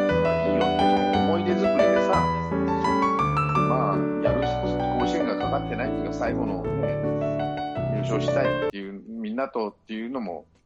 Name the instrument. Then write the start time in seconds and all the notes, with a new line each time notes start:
grand piano
0.09 E2 B4
0.25 E5
0.45 G3 B3 D4
0.61 F#5
0.79 G3 B3 D4 G5
0.97 G5
1.13 G2 F#5
1.48 G3 B3 E4
1.64 E5
1.79 G3 B3 E4 D5
1.96 B4
2.13 E2 B5
2.51 G3 A3 C#4
2.68 A5
2.84 G3 A3 C#4 B5
3.02 C#6
3.19 D2 D6
3.37 E6
3.49 E6
3.55 F#3 A3 D4 D6
3.93 F#3 A3 D4
4.25 B1 D5
4.42 F#5
4.63 F#3 B3 D4
4.80 G5
5.00 F#3 B3 D4 F#5
5.20 D5
5.40 A1 F#5
5.84 A3 D4 E4 E5
6.25 A1 A3 C#4 E4
6.64 D1 D2 A4
6.83 D5
7.03 A3 D4 F#4
7.21 E5
7.39 F#5
7.57 F#5
7.75 C1 C2 E5
8.12 A3 D4 F#4
8.28 D5
8.45 C5
8.62 A4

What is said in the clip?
まあいいよと、その思い出作りでさ、うん、まあ、やる甲子園がかかってないっていうか、最後のね、優勝したいっていう、みんなとっていうのも